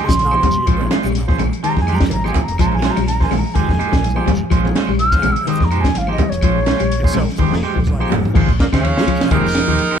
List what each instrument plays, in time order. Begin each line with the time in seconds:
Already playing: clean electric guitar G#3 D#4 G4 C5
0.05 fingered electric bass A#1, clean electric guitar F3, flute C6, kick, snare, closed hi-hat
0.19 closed hi-hat, high conga
0.31 reed electric piano F3 A#3 D#4 G#4, clean electric guitar D#4 G4 C5, claves
0.43 fingered electric bass F1, clean electric guitar G3, kick, closed hi-hat, high conga, low conga
0.66 fingered electric bass A#1, clean electric guitar F3 G#3 C#4 F4 C5, kick, closed hi-hat, claves
0.80 reed electric piano F3 A#3 D#4 G#4, low conga
0.91 clean electric guitar G#3 C#4 F4 C5, snare, closed hi-hat, high conga
1.04 fingered electric bass A#1, clean electric guitar G3, snare, claves
1.15 snare, closed hi-hat
1.28 reed electric piano F3 A#3 D#4 G#4, clean electric guitar C#4 C5, muted clean electric guitar stroke, kick, snare
1.39 fingered electric bass A#1, clean electric guitar G#3, closed hi-hat, high conga, low conga, claves
1.53 closed hi-hat
1.63 clean electric guitar D#3 G#3 D#4 G4 C5, flute A#5, muted fingered electric bass stroke, closed hi-hat
1.75 fingered electric bass F2, reed electric piano F3 A#3 D#4 G#4, kick, snare, high conga
1.81 flute G#5
1.87 clean electric guitar G#3 G4 C5, muted clean electric guitar stroke, closed hi-hat, claves
1.95 flute A#5
2.00 clean electric guitar F3, kick, snare, closed hi-hat
2.11 fingered electric bass G#1, flute A#5, closed hi-hat, high conga
2.24 reed electric piano F3 A#3 D#4 G#4, clean electric guitar D#4 G4 C5, flute G#5, claves
2.34 kick, closed hi-hat, high conga, low conga
2.44 flute A#5
2.48 fingered electric bass F1, closed hi-hat
2.58 fingered electric bass A#1, clean electric guitar F3 G#3 C#4 F4 C5, flute A#5, kick, closed hi-hat, claves
2.72 reed electric piano F3 A#3 D#4 G#4, flute G#5, high conga
2.82 clean electric guitar G#3 C#4 F4 C5, snare, closed hi-hat, high conga
2.91 flute A#5
2.97 fingered electric bass A#1, clean electric guitar G3, snare, closed hi-hat, claves
3.07 flute A#5, snare, closed hi-hat, high conga
3.20 reed electric piano F3 A#3 D#4 G#4, clean electric guitar C#4 F4 C5, flute G#5, kick, snare
3.31 fingered electric bass A#1, clean electric guitar G#3, open hi-hat, high conga, low conga, claves
3.39 flute A#5
3.54 fingered electric bass F1, clean electric guitar D#3 G#3 D#4 G4 C5, flute G#5, kick, closed hi-hat
3.68 fingered electric bass F1, reed electric piano F3 A#3 D#4 G#4, kick, snare, high conga
3.78 clean electric guitar G#3 D#4 G4 C5, closed hi-hat, claves
3.92 fingered electric bass A#1, clean electric guitar F3, kick, snare, closed hi-hat
4.03 closed hi-hat, high conga
4.15 reed electric piano F3 A#3 D#4 G#4, clean electric guitar G4 C5, muted clean electric guitar stroke, claves
4.26 fingered electric bass F1, clean electric guitar G3, kick, closed hi-hat, high conga, low conga
4.50 fingered electric bass A#1, clean electric guitar F3 G#3 C#4 F4 C5, kick, closed hi-hat, claves
4.64 reed electric piano F3 A#3 D#4 G#4, high conga, low conga
4.75 clean electric guitar G#3 C#4 F4 C5, snare, closed hi-hat, high conga
4.87 fingered electric bass A#1, clean electric guitar G3, claves
4.99 flute F6, closed hi-hat, high conga
5.12 reed electric piano F3 A#3 D#4 G#4, clean electric guitar C#4 F4 C5, kick, snare
5.22 fingered electric bass A#1, clean electric guitar G#3, closed hi-hat, high conga, low conga, claves
5.32 flute E6
5.36 closed hi-hat
5.47 clean electric guitar D#3 G#3 D#4 G4 C5, flute D#6, muted fingered electric bass stroke, closed hi-hat
5.59 fingered electric bass F2, reed electric piano F3 A#3 D#4 G#4, kick, snare
5.64 flute A#5
5.71 clean electric guitar G#3 D#4 G4 C5, closed hi-hat, claves
5.81 clean electric guitar F3, flute G#5, kick, snare, closed hi-hat
5.95 fingered electric bass G#1, flute F5, snare, closed hi-hat, high conga
6.07 reed electric piano F3 A#3 D#4 G#4, clean electric guitar D#4 G4 C5, claves
6.12 flute D#5
6.18 clean electric guitar G3, kick, closed hi-hat, high conga, low conga
6.29 fingered electric bass F1, flute C#5, closed hi-hat
6.41 fingered electric bass A#1, clean electric guitar F3 G#3 C#4 F4 C5, kick, closed hi-hat, claves
6.55 reed electric piano F3 A#3 D#4 G#4
6.66 clean electric guitar G#3 C#4 F4 C5, snare, closed hi-hat, high conga
6.79 fingered electric bass A#1, clean electric guitar G3, closed hi-hat, claves
6.92 closed hi-hat
7.03 reed electric piano F3 A#3 D#4 G#4, clean electric guitar C#4 F4 C5, kick
7.14 fingered electric bass A#1, clean electric guitar G#3, open hi-hat, high conga, low conga, claves
7.29 snare
7.38 fingered electric bass F1, clean electric guitar D#3 G#3 D#4 G4 C5, kick
7.50 fingered electric bass F1, reed electric piano F3 A#3 D#4 G#4, snare
7.63 clean electric guitar G#3 G4 C5, muted clean electric guitar stroke, claves
7.75 fingered electric bass A#1, clean electric guitar F3, kick
7.87 kick, high conga
7.99 reed electric piano F3 A#3 D#4 G#4, clean electric guitar D#4 G4 C5, claves
8.10 fingered electric bass F1, clean electric guitar G3, floor tom, high conga, low conga
8.25 floor tom
8.34 fingered electric bass A#1, clean electric guitar D#3 G#3 C#4 F4 C5, reed electric piano F3 A#3 D#4 G#4, kick, crash, claves
8.49 kick
8.59 tenor saxophone A#2, trumpet A#3, kick, snare, ride bell
8.71 fingered electric bass D#2, clean electric guitar C#3 C#4 F4 C5, tenor saxophone C#3, trumpet C#4, reed electric piano D#4 G#4, kick, snare, ride bell, claves
8.82 reed electric piano F3 A#3 D#4 G#4, ride bell
8.97 clean electric guitar C#4 F4 C5, snare
9.06 fingered electric bass C#2, clean electric guitar F3, ride bell, claves
9.19 reed electric piano F3 A#3 D#4 G#4, clean electric guitar C#4 F4 C5, snare, ride bell
9.30 fingered electric bass F1, clean electric guitar D#3 G#3 D#4 G4 C5, tenor saxophone D#3, reed electric piano F3 A#3 D#4 G#4, trumpet D#4, kick, ride bell
9.54 snare, ride bell, claves
9.67 fingered electric bass D#2, clean electric guitar F3 D#4 G4 C5, snare
9.79 ride bell
9.91 clean electric guitar D#4 G4 C5, muted fingered electric bass stroke, claves